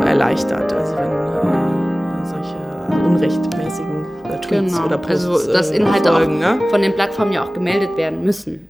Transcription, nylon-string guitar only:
2.92 3.47 D#4 medium
3.52 3.64 F4 medium
3.66 4.21 G4 medium
4.25 4.72 F4 medium
4.76 5.31 D#4 medium
5.86 6.41 G4 medium
6.46 6.57 G#4 medium
6.60 7.15 A#4 medium
7.18 7.65 G#4 medium
7.69 8.01 G4 medium

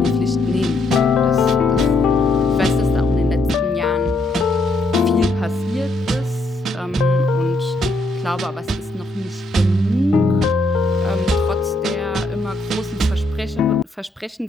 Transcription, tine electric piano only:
0.00 0.86 A3 soft
0.00 0.86 B3 soft
0.00 0.86 C4 medium
0.00 0.86 G4 medium
0.91 2.23 C3 medium
0.91 2.23 A3 medium
0.91 2.23 B3 medium
0.91 2.03 G4 medium
0.96 1.21 E5 medium
1.17 1.45 C5 medium
1.38 1.57 A4 medium
1.60 1.76 E4 medium
1.80 2.06 D4 medium
2.04 2.22 G4 medium
3.54 3.80 D5 medium
3.83 4.35 A#4 medium
4.41 5.78 A4 medium
4.94 5.20 A3 medium
4.94 5.21 B3 medium
4.94 5.20 E4 medium
4.94 5.21 F4 medium
7.01 7.27 C5 medium
7.28 7.81 A#4 medium
7.82 7.87 F#4 soft
7.86 9.24 G4 soft
10.13 10.40 C3 medium
10.13 10.40 F3 medium
10.13 10.40 D#4 medium
10.13 10.39 G#4 medium
10.44 10.71 C5 medium
10.75 11.27 A#4 medium
11.31 12.69 G#4 medium
13.58 13.82 D3 medium
13.58 13.82 A3 medium
13.58 13.82 C4 medium
13.58 13.82 E4 medium

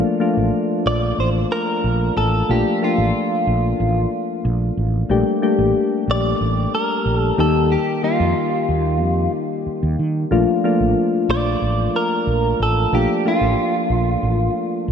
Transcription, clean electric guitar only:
0.87 1.20 D5 loud
1.20 1.29 C5 loud
1.52 2.17 A#4 loud
2.17 2.51 A4 loud
2.51 2.84 G4 medium
2.84 4.10 F4 medium
6.11 6.74 D5 loud
6.75 7.18 A#4 loud
7.18 7.35 A4 loud
7.40 7.73 A4 medium
7.72 8.04 G4 medium
8.04 9.31 F4 medium
11.31 11.96 D5 loud
11.96 12.62 A#4 loud
12.63 12.95 A4 medium
12.95 13.27 G4 loud
13.28 14.53 F4 medium

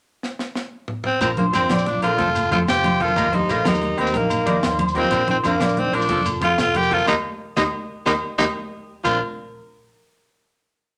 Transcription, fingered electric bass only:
1.21 1.49 A#1 medium
1.54 1.67 F2 medium
1.70 1.98 A#1 medium
2.03 2.17 A#1 medium
2.18 2.46 F1 loud
2.51 2.65 F2 medium
2.67 3.09 F1 loud
3.16 3.44 D#2 medium
3.49 3.63 A#1 medium
3.65 3.93 D#2 medium
3.98 4.12 D#2 medium
4.14 4.42 A#1 loud
4.47 4.61 D#3 loud
4.62 5.04 D#2 loud
5.12 5.39 A#1 medium
5.44 5.58 F2 medium
5.60 5.88 A#1 medium
5.93 6.07 A#1 medium
6.09 6.37 F1 medium
6.41 6.55 F2 medium
6.57 7.00 F1 loud
7.07 7.14 D#2 medium
7.57 7.63 D#2 loud
8.06 8.12 D#2 medium
8.39 8.45 D#2 medium
9.05 9.20 A#1 medium

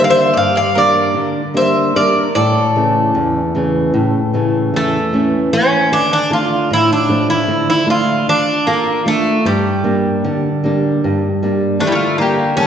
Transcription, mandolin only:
0.04 0.09 D5 medium
0.10 0.33 C5 medium
0.34 0.53 D5 medium
0.56 0.74 D5 medium
0.75 1.51 A#4 medium
1.57 1.93 C5 medium
1.97 2.33 A#4 medium
2.36 5.09 A4 medium
11.81 11.86 D4 medium
11.88 11.94 E4 medium
11.95 12.18 F4 medium
12.21 12.56 G4 medium
12.60 12.66 A4 medium

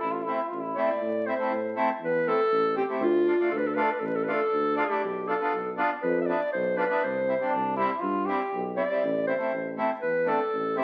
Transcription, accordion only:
0.25 0.39 A3 medium
0.25 0.40 C4 medium
0.25 0.40 E4 medium
0.76 0.89 A3 medium
0.76 0.90 C4 medium
0.76 0.90 E4 medium
1.27 1.34 C4 medium
1.27 1.34 E4 medium
1.38 1.52 A3 medium
1.38 1.53 C4 medium
1.38 1.53 E4 medium
1.75 1.89 A3 medium
1.75 1.89 C4 medium
1.75 1.90 E4 loud
2.26 2.40 A3 medium
2.26 2.40 C4 medium
2.26 2.40 E4 medium
2.75 2.83 C4 medium
2.75 2.84 G4 medium
2.89 3.02 A3 medium
2.89 3.02 C4 medium
2.89 3.03 E4 medium
3.27 3.33 D4 medium
3.27 3.34 F4 medium
3.39 3.52 A3 medium
3.39 3.52 D4 medium
3.39 3.53 F4 medium
3.76 3.89 A3 medium
3.76 3.90 D4 medium
3.76 3.90 F4 medium
4.26 4.39 A3 medium
4.26 4.40 D4 medium
4.26 4.41 F4 medium
4.76 4.83 D4 medium
4.76 4.84 F4 loud
4.88 5.02 A3 medium
4.88 5.02 D4 medium
4.88 5.03 E4 medium
5.27 5.34 D4 medium
5.27 5.35 F4 medium
5.41 5.53 B3 medium
5.41 5.53 D4 medium
5.41 5.54 F4 medium
5.77 5.90 B3 medium
5.77 5.90 D4 medium
5.77 5.90 F4 medium
6.27 6.40 B3 medium
6.27 6.40 D4 medium
6.27 6.41 E4 medium
6.77 6.83 D4 medium
6.77 6.84 F4 medium
6.89 7.02 B3 medium
6.89 7.03 D4 medium
6.89 7.03 E4 medium
7.27 7.34 C4 medium
7.27 7.34 E4 medium
7.40 7.53 G3 medium
7.40 7.53 C4 medium
7.40 7.54 D4 medium
7.77 7.90 G3 medium
7.77 7.90 C4 medium
7.77 7.91 E4 loud
8.28 8.40 G3 medium
8.28 8.40 C4 medium
8.28 8.41 E4 medium
8.76 8.83 C4 medium
8.76 8.84 E4 medium
8.90 9.02 G3 medium
8.90 9.03 C4 medium
8.90 9.03 E4 medium
9.26 9.33 C4 medium
9.26 9.34 E4 medium
9.37 9.51 A3 medium
9.37 9.52 C4 medium
9.37 9.53 E4 medium
9.76 9.89 A3 medium
9.76 9.90 C4 medium
9.76 9.90 E4 medium
10.25 10.39 A3 medium
10.25 10.39 C4 medium
10.25 10.40 D4 medium
10.76 10.83 C4 medium
10.76 10.83 E4 medium

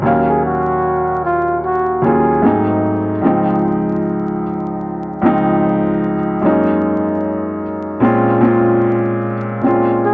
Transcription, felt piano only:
0.02 1.21 D#2 medium
0.02 1.22 F#3 medium
0.02 1.22 A#3 medium
0.02 1.23 C#4 medium
0.07 1.24 F5 medium
2.02 2.43 D#2 medium
2.02 2.42 F#3 medium
2.02 2.44 A#3 medium
2.02 2.44 C#4 medium
2.06 2.45 F4 medium
2.42 3.11 G#2 medium
2.42 3.12 F#3 medium
2.42 3.12 A3 medium
2.42 3.13 C4 medium
2.47 3.13 D#4 medium
3.22 4.41 C#2 medium
3.22 4.42 F3 medium
3.22 4.42 G#3 medium
3.22 4.43 C4 medium
3.27 4.44 D#4 medium
5.21 6.13 C#2 medium
5.21 6.14 F3 medium
5.21 6.14 G#3 medium
5.21 6.15 C4 medium
5.26 6.15 D#4 loud
6.41 7.61 F#2 medium
6.41 7.61 G#3 medium
6.41 7.62 A#3 medium
6.41 7.63 C#4 medium
6.46 7.63 D#4 medium
8.00 8.36 A#2 medium
8.00 8.37 G#3 medium
8.00 8.37 C4 medium
8.00 8.38 C#4 medium
8.05 8.38 F4 loud
8.41 9.33 A#2 loud
8.41 9.33 G#3 medium
8.41 9.34 C4 medium
8.41 9.35 C#4 medium
8.45 9.35 F4 loud
9.62 10.14 A#2 medium
9.62 10.14 G#3 medium
9.62 10.14 C4 medium
9.62 10.14 C#4 medium
9.66 10.14 F4 medium

